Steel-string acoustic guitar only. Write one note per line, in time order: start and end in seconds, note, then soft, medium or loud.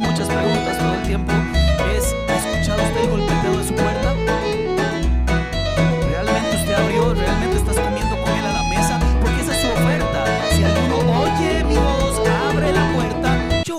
0.04 0.52 E2 medium
0.29 0.43 E3 medium
0.29 0.43 B3 loud
0.29 0.43 E4 medium
0.29 0.42 F#4 medium
0.43 0.55 E4 medium
0.43 0.54 F#4 medium
0.54 1.02 B2 medium
0.79 1.03 E3 medium
0.79 1.03 B3 medium
0.79 1.03 E4 medium
0.79 1.04 F#4 medium
1.04 1.52 B2 medium
1.29 1.53 E3 medium
1.29 1.53 B3 medium
1.29 1.53 E4 loud
1.29 1.54 F#4 loud
1.54 1.78 C#3 medium
1.79 2.02 B2 medium
2.04 2.51 A2 medium
2.28 2.52 E3 medium
2.28 2.52 A3 medium
2.28 2.53 C#4 medium
2.28 2.53 E4 loud
2.53 3.01 E2 medium
2.78 3.02 E3 loud
2.78 3.02 A3 loud
2.78 3.02 C#4 medium
2.78 3.03 E4 medium
3.03 3.51 E2 loud
3.28 3.41 E3 medium
3.28 3.42 G#3 loud
3.28 3.42 B3 loud
3.28 3.40 E4 loud
3.42 3.53 B3 medium
3.42 3.52 E4 medium
3.53 4.01 B2 medium
3.77 4.01 E3 medium
3.77 4.02 G#3 medium
3.77 4.02 B3 medium
3.77 4.02 E4 loud
4.03 4.50 A2 medium
4.27 4.41 E3 medium
4.27 4.41 A3 medium
4.27 4.41 C#4 loud
4.27 4.40 E4 loud
4.41 4.53 C#4 medium
4.41 4.52 E4 medium
4.52 5.00 E2 medium
4.77 4.91 E3 medium
4.77 4.91 A3 medium
4.77 4.91 C#4 medium
4.77 4.90 E4 loud
4.91 5.03 C#4 medium
4.91 5.02 E4 medium
5.03 5.50 B2 loud
5.27 5.51 E3 medium
5.27 5.51 B3 medium
5.27 5.52 E4 loud
5.27 5.52 F#4 medium
5.53 6.00 F#2 medium
5.76 5.90 E3 medium
5.76 5.91 B3 medium
5.76 5.91 E4 medium
5.76 5.89 F#4 medium
5.90 6.02 E4 medium
5.90 6.01 F#4 medium
6.02 6.50 A2 medium
6.26 6.50 E3 medium
6.26 6.51 A3 loud
6.26 6.51 C#4 medium
6.26 6.51 E4 loud
6.52 6.99 E2 loud
6.76 6.90 E3 medium
6.76 6.90 A3 medium
6.76 6.90 C#4 medium
6.76 6.89 E4 loud
6.90 7.02 C#4 medium
6.90 7.01 E4 medium
7.02 7.49 E2 loud
7.26 7.40 E3 medium
7.26 7.40 G#3 loud
7.26 7.40 B3 loud
7.26 7.39 E4 loud
7.40 7.52 B3 medium
7.40 7.51 E4 medium
7.52 7.75 F#2 medium
7.76 8.00 G#2 medium
8.01 8.49 A2 loud
8.26 8.50 E3 loud
8.26 8.50 A3 loud
8.26 8.50 C#4 loud
8.26 8.51 E4 loud
8.51 8.99 E2 medium
8.76 8.89 E3 medium
8.76 8.90 G#3 medium
8.76 8.90 B3 loud
8.76 8.88 E4 loud
8.89 9.01 B3 medium
8.89 9.00 E4 medium
9.01 9.49 B2 loud
9.25 9.49 E3 medium
9.25 9.50 B3 medium
9.25 9.50 E4 loud
9.25 9.50 F#4 loud
9.51 9.99 F#2 medium
9.75 9.99 E3 medium
9.75 10.00 B3 loud
9.75 10.00 E4 loud
9.75 10.00 F#4 loud
10.00 10.48 A2 medium
10.25 10.49 E3 medium
10.25 10.50 A3 medium
10.25 10.50 C#4 loud
10.25 10.50 E4 loud
10.51 10.98 E2 medium
10.75 10.89 E3 medium
10.75 10.89 A3 loud
10.75 10.89 C#4 loud
10.75 10.88 E4 loud
10.89 11.01 C#4 medium
10.89 11.00 E4 medium
11.00 11.48 E2 loud
11.25 11.39 E3 medium
11.25 11.39 G#3 loud
11.25 11.39 B3 loud
11.25 11.38 E4 loud
11.39 11.51 B3 medium
11.39 11.50 E4 medium
11.50 11.98 B2 medium
11.74 11.88 E3 medium
11.74 11.88 G#3 loud
11.74 11.89 B3 medium
11.74 11.87 E4 loud
11.89 12.00 B3 medium
11.89 12.00 E4 medium
12.00 12.48 A2 medium
12.24 12.49 E3 loud
12.24 12.49 A3 loud
12.24 12.49 C#4 loud
12.24 12.49 E4 loud
12.50 12.98 E2 loud
12.75 12.88 E3 medium
12.75 12.89 A3 medium
12.75 12.89 C#4 loud
12.75 12.88 E4 medium
12.89 13.00 C#4 medium
12.89 13.00 E4 medium
13.00 13.48 B2 medium
13.25 13.49 E3 medium
13.25 13.49 B3 loud
13.25 13.49 E4 loud
13.25 13.50 F#4 loud
13.50 13.63 F#2 medium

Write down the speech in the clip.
muchas preguntas todo el tiempo, es, ¿ha escuchado usted el golpeteo de su puerta? ¿Realmente usted abrió? ¿Realmente estás comiendo con él a la mesa? Porque esa es su oferta. Si alguno oye mi voz, abre la puerta, yo